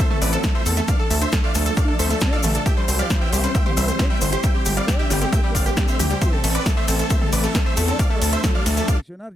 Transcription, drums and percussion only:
0.11 mid tom medium
0.22 open hi-hat loud
0.22 shaker medium
0.33 closed hi-hat medium
0.33 shaker soft
0.43 kick loud
0.43 snare loud
0.43 closed hi-hat medium
0.43 shaker soft
0.66 open hi-hat medium
0.66 shaker loud
0.77 closed hi-hat medium
0.77 shaker soft
0.88 kick loud
0.88 closed hi-hat medium
0.88 shaker medium
1.10 open hi-hat loud
1.10 shaker medium
1.22 closed hi-hat medium
1.22 shaker soft
1.32 kick loud
1.32 snare loud
1.32 closed hi-hat medium
1.32 shaker medium
1.55 snare soft
1.55 open hi-hat loud
1.55 shaker loud
1.66 closed hi-hat medium
1.66 shaker soft
1.77 kick loud
1.77 closed hi-hat medium
1.77 shaker medium
1.99 open hi-hat loud
1.99 shaker medium
2.10 closed hi-hat medium
2.10 shaker soft
2.21 kick loud
2.21 snare loud
2.21 closed hi-hat medium
2.21 shaker medium
2.43 open hi-hat medium
2.43 mid tom medium
2.43 shaker loud
2.54 closed hi-hat medium
2.54 shaker soft
2.66 kick loud
2.66 closed hi-hat medium
2.66 shaker medium
2.88 open hi-hat loud
2.88 shaker loud
2.99 closed hi-hat medium
2.99 shaker soft
3.10 kick loud
3.10 snare loud
3.10 closed hi-hat medium
3.10 shaker medium
3.33 open hi-hat loud
3.33 shaker loud
3.44 closed hi-hat medium
3.44 shaker soft
3.55 kick loud
3.55 closed hi-hat medium
3.55 shaker medium
3.66 mid tom medium
3.77 open hi-hat loud
3.77 shaker medium
3.88 closed hi-hat medium
3.88 shaker soft
3.99 kick loud
3.99 snare loud
3.99 closed hi-hat medium
3.99 shaker medium
4.21 open hi-hat loud
4.21 shaker loud
4.32 closed hi-hat medium
4.32 shaker soft
4.43 kick loud
4.43 closed hi-hat medium
4.43 shaker medium
4.65 open hi-hat loud
4.65 shaker loud
4.77 closed hi-hat medium
4.77 shaker soft
4.88 kick loud
4.88 snare loud
4.88 closed hi-hat medium
4.88 shaker medium
5.11 snare soft
5.11 open hi-hat loud
5.11 shaker medium
5.21 closed hi-hat medium
5.21 shaker soft
5.33 kick loud
5.33 closed hi-hat medium
5.33 shaker medium
5.55 kick medium
5.55 open hi-hat loud
5.55 shaker loud
5.66 closed hi-hat medium
5.66 shaker soft
5.77 kick loud
5.77 snare loud
5.77 closed hi-hat medium
5.77 shaker medium
5.88 shaker soft
5.99 open hi-hat loud
5.99 mid tom medium
5.99 shaker loud
6.10 closed hi-hat medium
6.10 shaker soft
6.21 kick loud
6.21 closed hi-hat medium
6.21 ride medium
6.21 shaker medium
6.44 open hi-hat loud
6.44 ride medium
6.44 shaker medium
6.55 closed hi-hat medium
6.55 shaker soft
6.66 kick loud
6.66 snare loud
6.66 closed hi-hat medium
6.66 ride medium
6.66 shaker medium
6.88 open hi-hat medium
6.88 ride medium
6.88 shaker loud
6.99 closed hi-hat medium
6.99 shaker soft
7.10 kick loud
7.10 closed hi-hat medium
7.10 ride medium
7.10 shaker medium
7.22 mid tom medium
7.33 open hi-hat loud
7.33 ride medium
7.33 shaker loud
7.44 closed hi-hat medium
7.44 shaker soft
7.55 kick loud
7.55 snare loud
7.55 closed hi-hat medium
7.55 ride medium
7.55 shaker medium
7.77 open hi-hat medium
7.77 ride medium
7.77 shaker medium
7.88 closed hi-hat medium
7.88 shaker soft
7.99 kick loud
7.99 closed hi-hat medium
7.99 ride medium
7.99 shaker medium
8.22 open hi-hat loud
8.22 ride medium
8.22 shaker medium
8.33 closed hi-hat medium
8.33 shaker soft
8.44 kick loud
8.44 snare loud
8.44 closed hi-hat medium
8.44 ride medium
8.44 shaker soft
8.66 snare soft
8.66 open hi-hat medium
8.66 ride medium
8.66 shaker medium
8.77 closed hi-hat medium
8.77 shaker soft
8.88 kick loud
8.88 closed hi-hat medium
8.88 ride medium
8.88 shaker medium

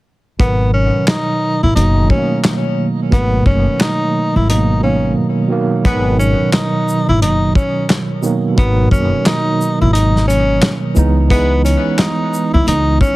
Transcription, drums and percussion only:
0.40 kick loud
0.40 closed hi-hat medium
1.07 snare loud
1.07 clap medium
1.07 closed hi-hat medium
1.77 closed hi-hat medium
2.10 kick loud
2.44 snare loud
2.44 clap medium
2.44 closed hi-hat medium
3.12 kick loud
3.12 closed hi-hat medium
3.46 kick medium
3.80 snare loud
3.80 clap medium
3.80 closed hi-hat medium
4.50 closed hi-hat medium
5.85 kick loud
5.85 closed hi-hat medium
6.20 shaker medium
6.53 snare loud
6.53 clap medium
6.53 closed hi-hat medium
6.89 shaker medium
7.22 closed hi-hat medium
7.55 kick loud
7.55 shaker soft
7.90 snare loud
7.90 clap medium
7.90 closed hi-hat medium
8.23 shaker medium
8.58 kick loud
8.58 closed hi-hat medium
8.91 kick medium
8.91 shaker medium
9.26 snare loud
9.26 clap medium
9.26 closed hi-hat medium
9.61 shaker medium
9.95 closed hi-hat medium
10.16 snare soft
10.30 closed hi-hat soft
10.30 shaker soft
10.62 snare loud
10.62 clap loud
10.62 closed hi-hat medium
10.96 shaker medium
11.30 kick loud
11.30 closed hi-hat medium
11.66 closed hi-hat medium
11.66 shaker medium
11.98 snare loud
11.98 clap medium
11.98 closed hi-hat medium
12.34 shaker medium
12.68 closed hi-hat medium
13.01 kick loud
13.01 shaker soft

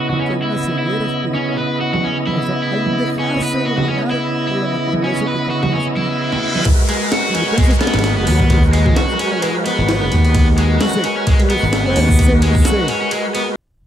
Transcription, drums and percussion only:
0.09 low conga medium
1.93 high conga medium
1.93 low conga medium
2.27 high conga medium
2.86 high conga medium
3.77 low conga medium
4.93 high conga medium
5.63 high conga medium
5.63 low conga medium
5.96 high conga medium
6.32 low conga medium
6.55 high conga medium
6.65 kick loud
6.65 ride medium
6.89 ride medium
7.12 snare loud
7.12 ride medium
7.35 ride medium
7.58 kick loud
7.58 ride medium
7.71 ride soft
7.81 snare medium
7.81 ride medium
7.87 snare medium
7.87 ride medium
7.94 snare medium
7.94 ride medium
7.99 snare medium
7.99 ride medium
8.04 snare loud
8.04 ride medium
8.27 open hi-hat medium
8.40 kick loud
8.50 kick loud
8.50 ride medium
8.73 ride medium
8.86 kick loud
8.96 snare loud
8.96 ride medium
9.19 ride medium
9.42 ride medium
9.66 ride medium
9.89 snare loud
9.89 ride medium
10.12 kick medium
10.12 ride medium
10.24 ride soft
10.35 kick loud
10.35 ride medium
10.58 ride medium
10.81 snare loud
10.81 ride medium
11.04 ride medium
11.27 kick loud
11.27 ride medium
11.40 ride soft
11.50 ride medium
11.73 snare loud
11.73 ride medium
11.96 open hi-hat medium
12.09 kick loud
12.19 kick loud
12.19 ride medium
12.42 ride medium
12.55 kick loud
12.65 snare loud
12.65 ride medium
12.88 ride medium
13.11 ride medium
13.35 ride medium

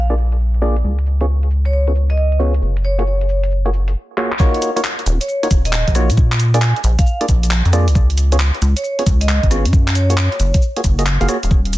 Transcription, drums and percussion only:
0.10 closed hi-hat soft
0.17 cabasa medium
0.32 closed hi-hat medium
0.32 cabasa soft
0.40 cabasa soft
0.54 closed hi-hat soft
0.62 cabasa medium
0.76 closed hi-hat medium
0.76 cabasa soft
0.84 cabasa soft
0.99 closed hi-hat soft
1.06 cabasa medium
1.21 closed hi-hat medium
1.21 cabasa soft
1.28 cabasa soft
1.43 closed hi-hat soft
1.50 cabasa medium
1.65 closed hi-hat medium
1.65 cabasa soft
1.73 cabasa soft
1.87 closed hi-hat soft
1.95 cabasa medium
2.10 closed hi-hat medium
2.10 cabasa soft
2.17 cabasa soft
2.32 closed hi-hat soft
2.40 cabasa medium
2.54 closed hi-hat medium
2.54 cabasa soft
2.62 cabasa soft
2.77 closed hi-hat soft
2.84 cabasa medium
2.99 closed hi-hat medium
2.99 cabasa soft
3.07 cabasa soft
3.21 closed hi-hat soft
3.29 cabasa medium
3.43 closed hi-hat medium
3.43 cabasa soft
3.51 cabasa soft
3.66 closed hi-hat soft
3.73 cabasa medium
3.88 closed hi-hat medium
3.88 cabasa soft
4.18 clap medium
4.32 clap medium
4.40 kick loud
4.40 cabasa soft
4.54 closed hi-hat soft
4.62 closed hi-hat loud
4.62 cabasa medium
4.77 closed hi-hat medium
4.77 cabasa soft
4.84 clap loud
4.84 cabasa soft
4.99 closed hi-hat soft
5.06 closed hi-hat loud
5.06 cabasa medium
5.21 closed hi-hat medium
5.21 cabasa soft
5.29 cabasa soft
5.43 closed hi-hat medium
5.51 kick loud
5.51 closed hi-hat loud
5.51 cabasa medium
5.65 closed hi-hat medium
5.65 cabasa soft
5.73 clap loud
5.73 cabasa soft
5.88 kick medium
5.88 closed hi-hat medium
5.95 cross-stick medium
5.95 closed hi-hat loud
5.95 cabasa medium
6.10 closed hi-hat medium
6.10 cabasa soft
6.17 kick loud
6.17 cabasa soft
6.32 clap medium
6.32 closed hi-hat soft
6.40 closed hi-hat loud
6.40 cabasa medium
6.54 closed hi-hat medium
6.54 cabasa soft
6.62 clap loud
6.62 cabasa soft
6.76 closed hi-hat soft
6.84 closed hi-hat loud
6.84 cabasa medium
6.99 kick loud
6.99 closed hi-hat medium
6.99 cabasa soft
7.06 cabasa soft
7.21 closed hi-hat medium
7.29 kick medium
7.29 closed hi-hat loud
7.29 cabasa medium
7.43 closed hi-hat medium
7.43 cabasa soft
7.51 clap loud
7.51 cabasa soft
7.65 closed hi-hat soft
7.73 cross-stick medium
7.73 closed hi-hat loud
7.73 cabasa medium
7.88 closed hi-hat medium
7.88 cabasa soft
7.95 kick loud
7.95 cabasa soft
8.10 closed hi-hat soft
8.18 closed hi-hat loud
8.18 cabasa medium
8.32 closed hi-hat medium
8.32 cabasa soft
8.40 clap loud
8.40 cabasa soft
8.54 closed hi-hat soft
8.62 closed hi-hat medium
8.62 cabasa medium
8.77 closed hi-hat medium
8.77 cabasa soft
8.84 cabasa soft
8.99 closed hi-hat medium
9.06 kick loud
9.06 closed hi-hat loud
9.06 cabasa medium
9.21 closed hi-hat medium
9.21 cabasa soft
9.29 clap loud
9.29 cabasa soft
9.43 kick medium
9.43 closed hi-hat soft
9.51 cross-stick medium
9.51 closed hi-hat medium
9.51 cabasa medium
9.65 closed hi-hat medium
9.65 cabasa soft
9.73 kick loud
9.73 cabasa soft
9.88 clap medium
9.88 closed hi-hat soft
9.95 closed hi-hat loud
9.95 cabasa medium
10.10 closed hi-hat medium
10.10 cabasa soft
10.18 clap loud
10.18 cabasa soft
10.32 closed hi-hat soft
10.40 closed hi-hat medium
10.40 cabasa medium
10.54 kick loud
10.54 closed hi-hat medium
10.54 cabasa soft
10.62 cabasa soft
10.76 closed hi-hat medium
10.84 kick medium
10.84 closed hi-hat medium
10.84 cabasa medium
10.99 closed hi-hat medium
10.99 cabasa soft
11.06 clap loud
11.06 cabasa soft
11.21 closed hi-hat soft
11.29 cross-stick medium
11.29 closed hi-hat medium
11.29 cabasa medium
11.43 closed hi-hat medium
11.43 cabasa soft
11.51 kick loud
11.51 cabasa soft
11.65 closed hi-hat soft
11.73 closed hi-hat loud
11.73 cabasa medium

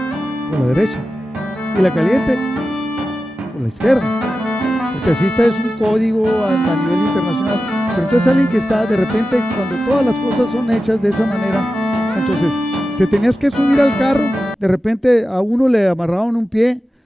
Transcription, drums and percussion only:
0.12 frame drum medium
0.53 frame drum medium
0.93 frame drum medium
1.16 frame drum soft
1.35 frame drum medium
1.75 frame drum medium
2.16 frame drum medium
2.37 frame drum soft
2.56 frame drum medium
2.98 frame drum medium
3.39 frame drum medium
3.60 frame drum soft
3.80 riq medium
3.80 frame drum medium
4.21 riq medium
4.21 frame drum medium
4.61 riq medium
4.61 frame drum medium
4.82 frame drum soft
5.02 riq medium
5.02 frame drum medium
5.44 riq medium
5.83 riq medium
5.83 frame drum medium
6.05 frame drum soft
6.24 riq medium
6.24 frame drum medium
6.64 riq medium
6.64 frame drum medium
7.05 riq medium
7.05 frame drum medium
7.27 frame drum soft
7.46 riq medium
7.46 frame drum medium
7.87 riq medium
7.87 frame drum medium
8.09 riq soft
8.28 riq medium
8.28 frame drum medium
8.49 frame drum soft
8.70 riq medium
8.70 frame drum medium
9.09 riq medium
9.09 frame drum medium
9.50 riq medium
9.50 frame drum medium
9.70 frame drum soft
9.90 riq medium
9.90 frame drum medium
10.31 riq medium
10.31 frame drum medium
10.72 riq medium
10.72 frame drum medium
10.92 frame drum soft
11.12 riq soft
11.12 frame drum medium
11.52 frame drum medium
11.93 riq medium
11.93 frame drum medium
12.13 frame drum soft
12.32 riq medium
12.32 frame drum medium
12.54 frame drum soft
12.73 riq medium
12.73 frame drum medium
12.93 riq soft
12.93 frame drum soft
13.13 riq medium
13.13 frame drum medium
13.33 frame drum soft
13.52 frame drum medium
13.74 frame drum soft
13.92 frame drum medium
14.34 frame drum medium

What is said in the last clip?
Con la derecha. ¿Y la caliente? Con la izquierda porque así está, es un código a, nivel internacional. Pero entonces alguien que está de repente, cuando todas las cosas son hechas de esa manera, entonces te tenías que subir al carro, de repente a uno le amarraban un pie,